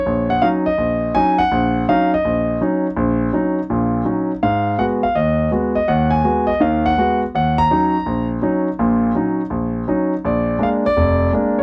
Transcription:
X:1
M:4/4
L:1/8
Q:"Swing" 1/4=165
K:Ebm
V:1 name="Grand piano"
d g f e3 a g- | g2 f e3 z2 | z8 | f2 g f e2 z e |
g a2 e f g2 z | g b4 z3 | z8 | =d2 f d3 z _d |]
V:2 name="Grand piano" clef=bass
B,,,2 [G,DE] z B,,,2 [G,DE] z | B,,,2 [G,DE] z B,,,2 [G,DE] z | B,,,2 [G,DE] z [B,,,B,,]2 [G,DE] z | A,,2 [A,CG] z E,,2 [A,CG] z |
E,,2 [A,CG] z [E,,E,]2 [A,CG] z | E,,2 [G,DE] z B,,,2 [G,DE] z | [B,,,B,,]2 [G,DE] z B,,,2 [G,DE] z | B,,,2 [A,B,=D] z F,,,2 [A,B,D] z |]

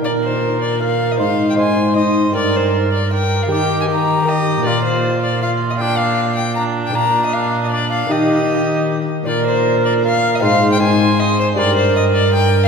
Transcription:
X:1
M:3/4
L:1/16
Q:1/4=156
K:Bbmix
V:1 name="Violin"
d2 c4 d2 f3 e | f3 g a4 e4 | d2 c4 d2 g3 f | g3 a b4 e4 |
d2 c4 d2 f3 e | g2 f4 g2 b3 g | b3 e f3 e d2 f2 | e8- e2 z2 |
d2 c4 d2 f3 e | f3 g a4 e2 c2 | d2 c2 e2 d2 g3 z |]
V:2 name="Cor anglais"
B8 B4 | c4 c4 c4 | B8 B4 | G4 G4 G4 |
F8 F4 | D6 z2 D4 | D4 D4 D4 | G8- G2 z2 |
B8 B4 | c4 c4 c4 | B8 B4 |]
V:3 name="Lute"
[B,DB]12 | [CEe]4 [CEe]4 [CEe]4 | [B,GB]12 | [B,GB]4 [B,GB]4 [B,GB]4 |
[B,FB]12 | [B,DB]12 | [B,DB]12 | [B,EG]12 |
[B,DF]12 | [CEA]4 [CEA]8 | [DGB]12 |]
V:4 name="Lute" clef=bass
B,,12 | A,,12 | G,,12 | E,12 |
B,,12- | B,,12 | B,,12 | E,8- E,2 z2 |
B,,12 | A,,12 | G,,12 |]
V:5 name="Cello" clef=bass
B,,12 | A,,12 | G,,12 | E,12 |
B,,12- | B,,12 | B,,12 | E,8- E,2 z2 |
B,,12 | A,,12 | G,,12 |]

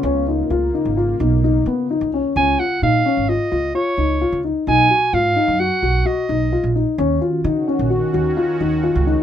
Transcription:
X:1
M:5/4
L:1/16
Q:1/4=130
K:C#mix
V:1 name="Soprano saxophone"
z16 z4 | g2 f2 e4 d4 c6 z2 | g4 e4 f4 d6 z2 | z16 z4 |]
V:2 name="Grand piano"
C2 D2 E2 D2 E2 D2 D2 B,2 D2 C2 | C2 E2 D2 C2 E2 E2 E2 D2 E2 D2 | D2 F2 E2 D2 F2 F2 F2 D2 E2 D2 | C2 E2 D2 C2 F2 F2 E2 D2 E2 D2 |]
V:3 name="Analog synth pad"
[C,A,E]16- [C,A,E]4 | z16 z4 | z16 z4 | [D,CF]16- [D,CF]4 |]
V:4 name="Upright bass" clef=bass
C,,4 C,,2 z G,,,3 B,,,4 C,3 C,,2 z | C,,2 z2 A,,2 z G,,,2 z C,,2 z2 C,,3 C,,2 z | B,,,2 z2 G,,2 z F,,2 z B,,,2 z2 B,,,3 A,,,2 z | D,,2 z2 C,2 z A,,,2 z D,,2 z2 D,,3 C,,2 z |]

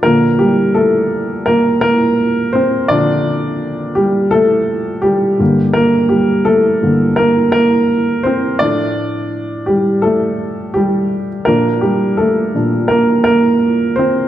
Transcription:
X:1
M:4/4
L:1/16
Q:"Swing 16ths" 1/4=84
K:Bb
V:1 name="Upright piano"
[B,B]2 [G,G]2 [A,A]4 [B,B]2 [B,B]4 [Cc]2 | [Dd]6 [G,G]2 [A,A]4 [G,G]3 z | [B,B]2 [G,G]2 [A,A]4 [B,B]2 [B,B]4 [Cc]2 | [Dd]6 [G,G]2 [A,A]4 [G,G]3 z |
[B,B]2 [G,G]2 [A,A]4 [B,B]2 [B,B]4 [Cc]2 |]
V:2 name="Upright piano" clef=bass
[B,,D,F,]16 | [B,,D,F,]12- [B,,D,F,]2 [G,,D,B,]2 | z6 [G,,D,B,]2 z8 | [A,,F,A,]16 |
[B,,F,D]6 [B,,F,D]2 z8 |]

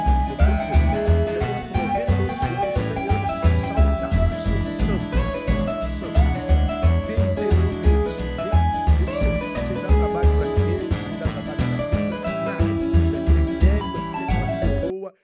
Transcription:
X:1
M:4/4
L:1/8
Q:"Swing" 1/4=177
K:Emix
V:1 name="Clean electric guitar"
g z [e=g] [eg] [eg] [^Ge] [Ge] [Ge] | f z =g d B g g d | B =g g e B g e2- | e2 z4 c B |
c e z2 f c f e | c3 G F2 G B- | B e g2 z d2 B | d B G6 |
z4 z d2 B | e B E6 | z b2 a f e c B |]
V:2 name="Steel-string acoustic guitar" clef=bass
[E,,B,,E,G,DE] [E,G,DE] [E,G,DE] [E,G,DE] [E,,B,,E,G,DE] [E,G,DE] [E,G,DE] [E,G,DE] | [B,,^D,A,B,F] [A,B,F] [D,A,B,F] [A,B,F] [B,,D,A,B,F] [A,B,F] [D,A,B,F] [A,B,F] | [A,,E,=G,CE] [G,CE] [E,G,CE] [G,CE] [A,,E,G,CE] [G,CE] [E,G,CE] [G,CE] | [E,,B,,E,G,DE] [E,G,DE] [E,G,DE] [E,G,DE] [E,,B,,E,G,DE] [E,G,DE] [E,G,DE] [E,G,DE] |
[E,,B,,E,G,DE] [E,G,DE] [E,G,DE] [E,G,DE] [E,,B,,E,G,DE] [E,G,DE] [E,G,DE] [E,G,DE] | [E,,B,,E,G,DE] [E,G,DE] [E,G,DE] [E,G,DE] [E,,B,,E,G,DE] [E,G,DE] [E,G,DE] [E,G,DE] | [E,,B,,E,G,DE] [E,G,DE] [E,G,DE] [E,G,DE] [E,,B,,E,G,DE] [E,G,DE] [E,G,DE] [E,G,DE] | [E,,B,,E,G,DE] [E,G,DE] [E,G,DE] [E,G,DE] [E,,B,,E,G,DE] [E,G,DE] [E,G,DE] [E,G,DE] |
[E,,B,,E,G,DE] [E,G,DE] [E,G,DE] [E,G,DE] [E,,B,,E,G,DE] [E,G,DE] [E,G,DE] [E,G,DE] | [A,,E,=G,CE] [G,CE] [E,G,CE] [G,CE] [A,,E,G,CE] [G,CE] [E,G,CE] [G,CE] | [A,,E,=G,CE] [G,CE] [E,G,CE] [G,CE] [A,,E,G,CE] [G,CE] [E,G,CE] [G,CE] |]
V:3 name="Upright bass" clef=bass
B,,, z C,, z D,, z E,, z | B,, z G,, z F,, z B,, z | A,, z =G,, z E,, z C,, z | E,,, z F,,, z G,,, z A,,, z |
G,,, z B,,, z C,, z D,, z | E,, z F,, z E,, z C,, z | B,,, z E,, z D,, z A,,, z | B,,, z C,, z D,, z F,, z |
G,, z A,, z B,, z G,, z | A,, z =G,, z E,, z D,, z | C,, z A,,, z =G,,, z F,,, z |]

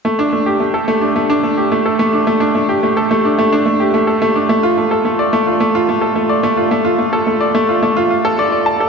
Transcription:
X:1
M:4/4
L:1/16
Q:1/4=108
K:Gm
V:1 name="Upright piano"
A, D A, G A, A A, D A, D A, G A, A A, D | A, D A, G A, A A, D A, D A, G A, A A, D | A, F A, A A, d A, F A, F A, A A, d A, F | A, F A, A A, d A, F A, F F A d d a A |]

